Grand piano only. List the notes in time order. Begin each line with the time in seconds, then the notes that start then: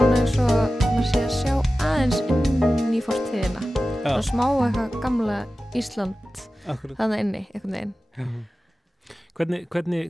0.00 A#3 D#4 G#4 C5
0.34 G#4 C5
0.48 A#3 D#4 G#4 D#5
0.82 F#5
0.99 G#4 A#4
1.14 A#3 D#4 G#4 D#5
1.47 G#4 C5
1.83 D#5
2.11 A#3 D#4 G#4 D#5
2.29 A#3 D#4 G#4 C5
2.62 A#3 D#4 G#4 D#5
2.96 G#4 C5
3.09 A#3 D#4 G#4 C5
3.62 G#4 D#5
3.75 A#3 D#4 G#4 C5
4.09 G#4 C5
4.29 G5
4.42 G#5
4.61 A#5
4.73 A#3 D#4 G#4 C5 C6
4.91 A#3 D#4 G#4 A#4 C#6
5.04 B5
5.09 C6
5.24 A#3 D#4 G#4 C5
5.58 G#4 C5 G#5
5.72 A#3 D#4 G#4 D#5 F#5
5.92 G5
6.06 G#5
6.23 G#4 C5 A#5
6.37 A#3 D#4 G#4 D#5 C6
6.70 G#4 C5
7.36 A#3 D#4 G#4 C5
7.54 A#3 D#4 G#4 C5
7.86 A#3 D#4 G#4 C5
8.19 G#4 D#5
8.33 A#3 D#4 G#4 D#5
8.85 G#4 C5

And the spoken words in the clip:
svona eins og maður sé að sjá aðeins inn í fortíðina. Já, Svona smá eitthvað gamla Ísland akkurat þannig inni, einhvern veginn. Hvernig, hvernig,